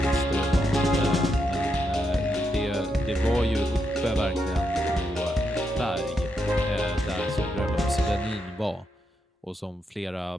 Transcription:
Already playing: upright bass C#2, vibraphone C#5
0.02 steel pan C#4 F4 G#4, cross-stick, closed hi-hat
0.13 kick, closed hi-hat, short guiro
0.32 steel pan C#4 F4 G#4 G#5, closed hi-hat, short guiro
0.43 cross-stick, closed hi-hat
0.53 upright bass G#1, steel pan F5, kick, snare, long guiro
0.63 snare
0.73 steel pan C#4 F4 G#4 C#5, snare, short guiro
0.83 steel pan C#4 F4 G#4, snare
0.93 steel pan C5, kick, snare, short guiro
1.03 steel pan C#4 F4 G#4, snare
1.13 snare
1.24 snare
1.33 upright bass C#2, vibraphone F5, kick, closed hi-hat, long guiro
1.41 vibraphone F5
1.48 vibraphone F5
1.53 upright bass C#2, steel pan C#4 D#4 G#4, vibraphone F5, cross-stick, closed hi-hat
1.63 steel pan C#4 D#4 G#4, vibraphone F5, closed hi-hat
1.71 vibraphone F5, kick, closed hi-hat, short guiro
1.79 vibraphone F5
1.94 steel pan C#4 D#4 G#4, vibraphone D#5, cross-stick, closed hi-hat, short guiro
2.01 vibraphone D#5, closed hi-hat
2.09 vibraphone D#5
2.14 upright bass G#1, vibraphone D#5, kick, closed hi-hat, long guiro
2.23 vibraphone D#5
2.31 steel pan C#4 D#4, vibraphone D#5, cross-stick, closed hi-hat, short guiro
2.35 steel pan F#4, vibraphone D#5
2.44 closed hi-hat
2.54 steel pan C#4 D#4 G#4, kick, closed hi-hat, short guiro
2.73 steel pan C#4 D#4 G#4, vibraphone C#5, closed hi-hat
2.81 vibraphone C#5, closed hi-hat
2.89 vibraphone C#5
2.94 upright bass C#2, vibraphone C#5, kick, closed hi-hat, long guiro
3.04 vibraphone C#5
3.12 upright bass C#2, steel pan C#4 F#4, vibraphone C#5, cross-stick, closed hi-hat
3.16 steel pan A#4, vibraphone C#5
3.25 steel pan C#4 F#4 A#4, vibraphone C#5, closed hi-hat
3.34 vibraphone C#5, kick, closed hi-hat, short guiro
3.43 vibraphone C#5
3.50 vibraphone C#5
3.55 steel pan C#4 F#4 G#4, vibraphone C#5, cross-stick, closed hi-hat, short guiro
3.64 vibraphone C#5, closed hi-hat
3.72 upright bass C#2, vibraphone C#5, kick, closed hi-hat
3.76 vibraphone C#5, long guiro
3.87 vibraphone C#5
3.94 steel pan C#4 F#4 G#4, vibraphone C#5, cross-stick, closed hi-hat, short guiro
4.02 vibraphone C#5
4.06 vibraphone C#5, closed hi-hat
4.15 steel pan C#4 F#4 A#4, vibraphone C#5, kick, closed hi-hat, short guiro
4.34 steel pan C#4 F#4 A#4, closed hi-hat
4.46 closed hi-hat
4.55 upright bass D#2, vibraphone F5, kick, closed hi-hat, long guiro
4.75 upright bass D#2, steel pan D#4 G4 A#4, cross-stick, closed hi-hat
4.84 steel pan D#4 G4 A#4, closed hi-hat
4.96 kick, closed hi-hat, short guiro
5.14 steel pan D#4 G4 A#4, vibraphone D#5, cross-stick, closed hi-hat, short guiro
5.26 closed hi-hat
5.36 upright bass A#1, kick, closed hi-hat, long guiro
5.55 steel pan D#4 G4 A#4, vibraphone C#5, cross-stick, closed hi-hat, short guiro
5.67 closed hi-hat
5.75 steel pan D#4 G4 C#5, kick, closed hi-hat, short guiro
5.96 steel pan D#4 G4 C#5, vibraphone C5, closed hi-hat
6.07 closed hi-hat
6.17 upright bass G#1, kick, closed hi-hat, long guiro
6.36 upright bass G#1, steel pan D#4 G#4 C5, cross-stick, closed hi-hat
6.47 steel pan D#4 G#4 C5, closed hi-hat
6.57 kick, closed hi-hat, short guiro
6.77 steel pan D#4 G#4 C5, closed hi-hat, short guiro
6.88 closed hi-hat
6.97 upright bass D#2, kick, snare, long guiro
7.08 snare
7.17 steel pan D#4 G#4 C5, short guiro
7.28 high tom
7.37 steel pan D#4 G#4 A#4, kick, mid tom, short guiro
7.57 steel pan D#4 G#4 C5, floor tom
7.68 floor tom
7.77 upright bass C#2, steel pan F4 G#4 C#5, vibraphone F5, kick, snare, long guiro
7.98 upright bass C#2, steel pan F4 G#4 C#5, kick, crash, long guiro

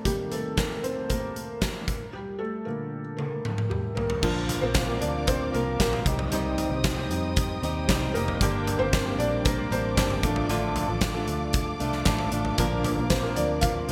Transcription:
0.05 felt piano C3 D#3 G3 A#3 G4, kick, closed hi-hat
0.31 felt piano A3 A4, closed hi-hat
0.57 felt piano A#3 A#4, kick, snare, closed hi-hat
0.83 felt piano C4 C5, closed hi-hat
1.09 felt piano A#3 A#4, kick, closed hi-hat
1.36 closed hi-hat
1.61 felt piano A#3 A#4, kick, snare, closed hi-hat
1.88 kick, closed hi-hat
2.13 felt piano G3 G4
2.39 felt piano A3 A4
2.65 felt piano A#2 D3 A#3 A#4
3.17 felt piano A#3 A#4, high tom
3.45 mid tom
3.58 mid tom
3.69 felt piano G3 G4, mid tom
3.95 felt piano A#3 A#4, floor tom
4.10 floor tom
4.21 fingered electric bass A#1, steel-string acoustic guitar A#2 D3 F3 A#3 F4 A#4, felt piano F3 A#3 D4, string section A#4 D5 F5 D6, kick, crash
4.49 closed hi-hat, floor tom
4.61 fingered electric bass A#1, steel-string acoustic guitar F3 A#3 F4 A#4, felt piano C4 C5
4.74 kick, snare, closed hi-hat
4.87 steel-string acoustic guitar F3 A#3 F4 A#4
5.01 fingered electric bass D2, felt piano D4 D5, closed hi-hat
5.27 felt piano C4 C5, kick, closed hi-hat
5.52 fingered electric bass C2, steel-string acoustic guitar F3 A#3 F4 A#4, felt piano A#3 A#4, closed hi-hat
5.79 fingered electric bass A#1, steel-string acoustic guitar F3 A#3 F4 A#4, kick, snare, closed hi-hat
5.93 floor tom
6.05 fingered electric bass C2, steel-string acoustic guitar G3 C4 D#4 G4, felt piano G3 C4 D#4, string section C5 D#5 G5 D#6, kick, closed hi-hat
6.19 floor tom
6.31 fingered electric bass C2, steel-string acoustic guitar C3 G3 C4 D#4 G4, closed hi-hat
6.58 closed hi-hat, floor tom
6.70 fingered electric bass C2, steel-string acoustic guitar C4 D#4 G4
6.84 kick, snare, closed hi-hat
6.97 steel-string acoustic guitar C4 D#4 G4
7.10 fingered electric bass F2, felt piano G3 C4 D#4, closed hi-hat
7.36 kick, closed hi-hat
7.62 fingered electric bass D#2, steel-string acoustic guitar G3 C4 D#4 G4, closed hi-hat
7.87 fingered electric bass C2, steel-string acoustic guitar G3 C4 D#4 G4, felt piano G3 G4, kick, snare, closed hi-hat
8.14 fingered electric bass F1, steel-string acoustic guitar G3 C4 D#4 G4, felt piano A#3 A#4, closed hi-hat
8.28 floor tom
8.41 fingered electric bass G1, steel-string acoustic guitar G2 D3 G3 A#3 D4 G4, string section A#4 D5 D6, kick, closed hi-hat
8.67 closed hi-hat, floor tom
8.79 fingered electric bass G1, steel-string acoustic guitar G3 A#3 D4 G4, felt piano C4 C5
8.93 kick, snare, closed hi-hat
9.06 steel-string acoustic guitar G3 A#3 D4 G4
9.18 fingered electric bass A#1, felt piano G3 A#3 D4 D5, closed hi-hat
9.45 felt piano A#3 A#4, kick, closed hi-hat
9.70 fingered electric bass A1, steel-string acoustic guitar G3 A#3 D4 G4, felt piano C4 C5, closed hi-hat
9.97 fingered electric bass G1, steel-string acoustic guitar G3 A#3 D4 G4, kick, snare, closed hi-hat
10.10 floor tom
10.23 fingered electric bass A1, felt piano F3 A3 D4, steel-string acoustic guitar A3 D4 F4 A4, string section A4 F5, kick, closed hi-hat
10.36 floor tom
10.49 fingered electric bass A1, steel-string acoustic guitar A2 D3 A3 D4 F4 A4, closed hi-hat
10.76 closed hi-hat, floor tom
10.88 fingered electric bass A1, steel-string acoustic guitar A3 D4 F4 A4
11.01 kick, snare, closed hi-hat
11.14 steel-string acoustic guitar A3 D4 F4 A4
11.27 fingered electric bass D2, closed hi-hat
11.53 kick, closed hi-hat
11.80 fingered electric bass C2, steel-string acoustic guitar A3 D4 F4 A4, closed hi-hat
11.93 snare
12.05 fingered electric bass A1, steel-string acoustic guitar A3 D4 F4 A4, kick, snare, closed hi-hat
12.19 floor tom
12.31 fingered electric bass A1, steel-string acoustic guitar A3 D4 F4 A4, closed hi-hat
12.45 floor tom
12.58 fingered electric bass A#1, steel-string acoustic guitar A#2 D3 F3 A#3 D4 A#4, felt piano F3 A#3 D4, string section A#4, kick, closed hi-hat
12.84 felt piano A#3 A#4, closed hi-hat, floor tom
12.97 fingered electric bass A#1, steel-string acoustic guitar F3 A#3 D4 A#4
13.10 felt piano C4 C5, kick, snare, closed hi-hat
13.23 steel-string acoustic guitar F3 A#3 D4 A#4
13.36 fingered electric bass D2, felt piano F3 A#3 D4 D5, closed hi-hat
13.61 felt piano F4 F5, kick, closed hi-hat
13.88 steel-string acoustic guitar F3

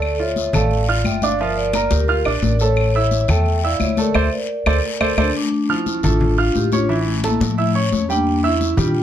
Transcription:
Already playing: upright bass D2, grand piano A3 A4 A5, vibraphone A4 D5
0.02 high conga, long guiro, claves
0.19 grand piano F4, vibraphone C#5 E5, high conga
0.36 high conga, short guiro
0.53 upright bass A1, grand piano A3 A4 A5, vibraphone D5 F5, high conga, low conga, short guiro, claves
0.71 high conga, long guiro
0.88 grand piano F4 F5 F6, high conga
1.04 upright bass G1, vibraphone E5 G5, high conga, short guiro, claves
1.22 grand piano D4 D5 D6, vibraphone D5 F5, high conga, short guiro
1.39 grand piano F3 F4 F5, vibraphone A#4 E5, high conga, long guiro
1.57 vibraphone A#4 D5, high conga
1.73 grand piano A#3 A#4 A#5, high conga, short guiro, claves
1.91 upright bass D2, vibraphone G4 A#4, high conga, short guiro
2.08 grand piano F4 F5 F6, high conga, long guiro
2.25 upright bass A#1, grand piano D4 D5 D6, high conga, claves
2.42 upright bass A1, vibraphone A#4 D5, high conga, short guiro
2.59 grand piano A3 A4 A5, vibraphone A4 C#5, high conga, short guiro
2.76 high conga, long guiro, claves
2.94 grand piano E4 E5 E6, vibraphone C#5 E5, high conga
3.11 high conga, short guiro
3.28 upright bass E2, grand piano A3 A4 A5, vibraphone G5, high conga, low conga, short guiro, claves
3.46 high conga, long guiro
3.63 grand piano E4 E5 E6, vibraphone D5 F5, high conga
3.80 upright bass D2, vibraphone C#5 E5, high conga, short guiro, claves
3.97 grand piano A3 A4 A5, vibraphone A#4 D5, high conga, short guiro
4.14 upright bass D2, grand piano A4 C5 D5, vibraphone C5 E5, high conga, long guiro, claves
4.32 vibraphone A#4 D5
4.66 upright bass D2, grand piano A4 C5 D5, high conga, long guiro, claves
5.00 upright bass D2, grand piano A4 C5 D5, high conga, long guiro, claves
5.17 upright bass D2, vibraphone A3 D4, grand piano A4 C5 D5, high conga, long guiro, claves
5.36 vibraphone A3 D4
5.52 high conga
5.69 grand piano F3 F6, vibraphone C#4 E4, high conga
5.86 high conga, short guiro
6.03 upright bass A1, grand piano A3 A4 A5, vibraphone D4 F4, high conga, low conga, short guiro
6.20 high conga, low conga, long guiro
6.38 grand piano F4 F5 F6, high conga
6.55 upright bass A1, vibraphone E4 G4, high conga, short guiro
6.72 grand piano C#4 C#5 C#6, vibraphone D4 F4, high conga, short guiro
6.89 grand piano E3 E4 E5, vibraphone C#4 E4, high conga, long guiro
7.07 vibraphone A3 C#4, high conga
7.24 grand piano A3 A4 A5, vibraphone A#3 E4, high conga, short guiro
7.40 upright bass A2, vibraphone F3 A3, high conga, short guiro
7.58 grand piano E4 E5 E6, high conga, long guiro
7.75 grand piano C#4 C#5 C#6, high conga
7.92 upright bass E2, vibraphone A3 C#4, high conga, short guiro
8.09 grand piano G3 G4 G5, vibraphone A#3 D4, high conga, short guiro
8.27 high conga, long guiro
8.43 vibraphone C#4 E4, grand piano E4 E5 E6, high conga
8.61 high conga, short guiro
8.77 upright bass A#2, grand piano G3 G4 G5, vibraphone D4 F4, high conga, low conga, short guiro
8.95 high conga, long guiro

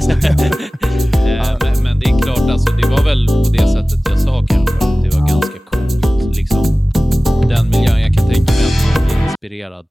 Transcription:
Already playing: fretless electric bass E1, fm electric piano B3 D4 F#4 G4
0.22 fretless electric bass D2, shaker
0.38 fm electric piano B3 D4 F#4 G4, shaker
0.52 cross-stick, shaker
0.82 fretless electric bass B1, fm electric piano B3 D4 F#4 G4, cross-stick, shaker
0.99 shaker
1.13 fretless electric bass E1, fm electric piano A3 C4 E4 G4, kick, shaker
1.44 shaker
1.61 fretless electric bass G1, fm electric piano A3 C4 E4 G4, kick, cross-stick, shaker
1.74 shaker
2.05 fretless electric bass E1, fm electric piano A3 C4 E4 G4, kick, shaker
2.22 cross-stick, shaker
2.35 fretless electric bass E1, fm electric piano A3 C4 D4 G4, shaker
2.66 fretless electric bass A1, cross-stick, shaker
2.83 fm electric piano A3 C4 D4 G4, cross-stick, shaker
2.97 fretless electric bass G1, kick, cross-stick, shaker
3.27 fretless electric bass A1, fm electric piano A3 C4 D4 G4, shaker
3.44 shaker
3.58 fretless electric bass E1, fm electric piano G3 B3 D4 E4, kick, shaker
3.89 shaker
4.05 fretless electric bass G1, fm electric piano G3 B3 D4 E4, kick, cross-stick, shaker
4.19 shaker
4.50 fretless electric bass E1, fm electric piano G3 B3 D4 E4, kick, shaker
4.67 cross-stick, shaker
4.80 fretless electric bass E1, fm electric piano G3 B3 D4 F#4, shaker
5.11 fretless electric bass D2, shaker
5.28 fm electric piano G3 B3 D4 F#4, shaker
5.42 cross-stick, shaker
5.72 fretless electric bass B1, fm electric piano G3 B3 D4 F#4, cross-stick, shaker
5.89 shaker
6.03 fretless electric bass E1, fm electric piano A3 C4 E4 G4, kick, high tom, shaker
6.20 high tom
6.34 shaker
6.50 fretless electric bass G1, fm electric piano A3 C4 E4 G4, high tom, shaker
6.64 mid tom, shaker
6.95 fretless electric bass E1, fm electric piano A3 C4 E4 G4, mid tom, shaker
7.12 mid tom, shaker
7.25 fretless electric bass E1, fm electric piano A3 C4 D4 G4, shaker
7.43 mid tom
7.56 fretless electric bass A1, mid tom, shaker
7.73 fm electric piano A3 C4 D4 G4, shaker
7.87 fretless electric bass G1, kick, floor tom, shaker
8.04 floor tom
8.17 fretless electric bass A1, fm electric piano A3 C4 D4 G4, floor tom, shaker
8.34 floor tom, shaker
8.48 fretless electric bass E1, string section D3 G3 B3 E4 G4, fm electric piano B3 D4 E4 G4, kick, crash, low conga, shaker
8.79 shaker
8.95 fm electric piano B3 D4 E4 G4, kick, cross-stick, shaker
9.09 high bongo, shaker

